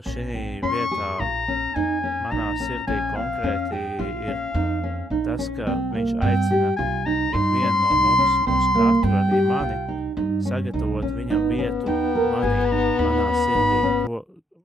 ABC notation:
X:1
M:5/4
L:1/16
Q:1/4=107
K:Bbdor
V:1 name="Clarinet"
z4 d'4 b4 a4 b4 | a2 f4 g2 f8- f2 z2 | z4 g4 a2 b2 c'8 | c'4 g8 z8 |
z4 g4 a3/2 _c'/2 b2 c'8 |]
V:2 name="Nylon-string guitar"
D2 C2 D2 A2 F2 D2 E2 D2 E2 D2 | D2 C2 D2 A2 F2 D2 E2 D2 E2 D2 | C2 B,2 C2 G2 F2 E2 E2 D2 E2 D2 | C2 B,2 C2 G2 F2 E2 E2 D2 E2 D2 |
E2 D2 E2 B2 A2 E2 E2 D2 E2 D2 |]
V:3 name="French horn"
z16 z4 | z16 z4 | z16 z4 | z16 z4 |
_C16- C4 |]
V:4 name="Upright bass" clef=bass
B,,,4 F,,4 B,,,4 F,,4 B,,,4 | B,,,4 F,,4 B,,,4 F,,4 B,,,4 | C,,4 G,,4 C,,4 G,,4 C,,4 | C,,4 G,,4 C,,4 G,,4 C,,2 B,,,2 |
A,,,4 E,,4 A,,,4 E,,4 A,,,4 |]